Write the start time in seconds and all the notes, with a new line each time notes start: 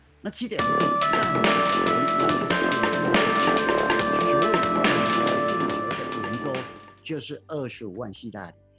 0.59 D1 A3 F4 D5, kick, closed hi-hat, muted conga
0.80 closed hi-hat, muted conga, high conga
1.01 E5, closed hi-hat
1.13 cross-stick, muted conga
1.23 F1, kick, closed hi-hat
1.35 muted conga, high conga, low conga
1.44 D5, snare, closed hi-hat
1.56 high conga
1.65 closed hi-hat, muted conga
1.69 closed hi-hat
1.72 closed hi-hat
1.86 E5, closed hi-hat, muted conga
2.08 closed hi-hat
2.20 closed hi-hat, muted conga, low conga
2.29 D5, kick, closed hi-hat
2.41 muted conga
2.50 C5, kick, snare, closed hi-hat, high conga
2.71 closed hi-hat, muted conga
2.83 cross-stick
2.92 F1 C5, closed hi-hat, muted conga
3.05 high conga, low conga
3.14 D5, snare, closed hi-hat
3.25 muted conga
3.35 closed hi-hat, low conga
3.39 closed hi-hat
3.43 closed hi-hat
3.47 cross-stick, muted conga, low conga
3.57 D1 C5, closed hi-hat
3.69 cross-stick
3.78 closed hi-hat, muted conga
3.90 cross-stick, closed hi-hat
3.99 D5, kick, closed hi-hat, muted conga
4.21 closed hi-hat, high conga
4.33 muted conga
4.42 E5, closed hi-hat
4.54 cross-stick, muted conga
4.63 F1, kick, closed hi-hat
4.75 high conga, low conga
4.84 D5, snare, closed hi-hat, muted conga
4.96 high conga
5.06 D1, closed hi-hat, muted conga
5.10 closed hi-hat
5.13 closed hi-hat
5.27 closed hi-hat
5.39 muted conga
5.48 D1, closed hi-hat
5.60 closed hi-hat, muted conga, low conga
5.70 D5, kick, closed hi-hat
5.91 kick, snare, closed hi-hat, muted conga, high conga
6.12 closed hi-hat, muted conga
6.24 cross-stick
6.33 F1, kick, closed hi-hat
6.45 muted conga, high conga, low conga
6.55 F1, snare, closed hi-hat
6.66 muted conga
6.76 closed hi-hat, low conga
6.80 closed hi-hat
6.83 closed hi-hat
6.88 cross-stick, low conga
6.97 closed hi-hat, muted conga
7.09 cross-stick
7.18 closed hi-hat, muted conga
7.31 cross-stick, closed hi-hat